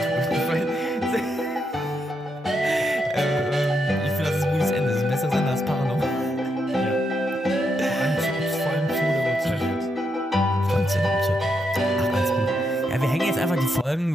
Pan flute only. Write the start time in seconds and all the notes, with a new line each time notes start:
0.00 D5
0.33 B4
2.46 E5
3.17 D5
3.52 D5
4.23 A#4
4.34 B4
6.68 D5
6.76 C5
7.48 C#5
7.61 D5
8.22 E5
8.33 E5
8.40 D5
8.57 D5
8.92 E5
10.69 B4
10.89 D5
11.41 E5
11.78 D5
12.14 C5